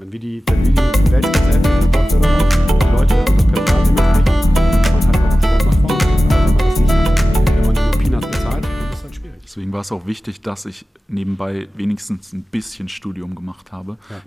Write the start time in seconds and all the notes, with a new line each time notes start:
0.47 E1 E3 G3 B3 D4 E4 G4, kick, cross-stick, shaker
0.65 shaker
0.76 D4 F#4 A4, high conga, shaker
0.93 G1 E3 G3 B3 D4, cross-stick, shaker
1.06 kick, shaker
1.23 E4 G4 B4, high conga, shaker
1.35 E1 E3 G3 B3 D4 E4 F#4 A4, kick, cross-stick, clap, shaker
1.52 high conga, shaker
1.64 E1 E3 G3 B3 D4, kick, shaker
1.81 high conga, shaker
1.93 E4 G4, cross-stick, high conga, shaker
2.09 D1 E3 G3 B3 D4, shaker
2.23 D4, low conga, shaker
2.39 E1 G4 B4, high conga, shaker
2.51 E3 G3 B3 D4, clap, high conga, low conga, shaker
2.68 D1 F#4 A4, shaker
2.80 E1 E3 G3 B3 D4 E4 G4, kick, cross-stick, shaker
2.98 shaker
3.09 B3 F#4 A4, high conga, shaker
3.26 G1 E3 G3 B3 D4, cross-stick, shaker
3.39 kick, shaker
3.56 D4 G4 B4, high conga, shaker
3.68 E1 E3 G3 B3 D4 F#4 A4, kick, cross-stick, clap, shaker
3.85 high conga, shaker
3.97 E1 E3 G3 B3 D4 E4 G4 B4, shaker
4.14 high conga, shaker
4.26 D4 E4 G4, kick, cross-stick, high conga, shaker
4.42 D1 E3 G3 B3 D4, shaker
4.56 E4 G4 B4, low conga, shaker
4.72 E1, high conga, shaker
4.84 E3 G3 B3 D4 B4 D5, clap, high conga, low conga, shaker
5.01 E1, shaker
5.14 D1 D3 F#3 A3 D4 F#4, kick, cross-stick, shaker
5.31 shaker
5.42 E4 F#4 A4, high conga, shaker
5.59 F#1 D3 F#3 A3 D4, cross-stick, shaker
5.72 kick, shaker
5.89 F#4 G4 B4, high conga, shaker
6.01 E1 D3 F#3 A3 D4 F#4 A4, kick, cross-stick, clap, shaker
6.18 high conga, shaker
6.30 E1 D3 F#3 A3 D4 E4, kick, shaker
6.47 high conga, shaker
6.59 D4 F#4, cross-stick, high conga, shaker
6.75 D1 D3 F#3 A3 D4, shaker
6.89 E4, low conga, shaker
7.05 E1 G4 B4, high conga, shaker
7.17 D3 F#3 A3 D4, clap, high conga, low conga, shaker
7.34 E1 F#4 A4, shaker
7.46 D1 D3 F#3 A3 D4 F#4, kick, cross-stick, shaker
7.64 shaker
7.75 D4 F#4 A4, high conga, shaker
7.92 F#1 D3 F#3 A3 D4, cross-stick, shaker
8.05 kick, shaker
8.22 E4 G4 B4, high conga, shaker
8.34 E1 D3 F#3 A3 D4 E4 F#4 A4, kick, cross-stick, clap, shaker
8.51 cross-stick, high conga, shaker
8.63 E1 D3 F#3 A3 D4 F#4 B4, kick, shaker
8.80 high conga, shaker
8.92 F#4 A4, kick, cross-stick, open hi-hat, high conga, shaker
9.08 D1 D3 F#3 A3 D4, shaker
9.22 B3
9.51 A3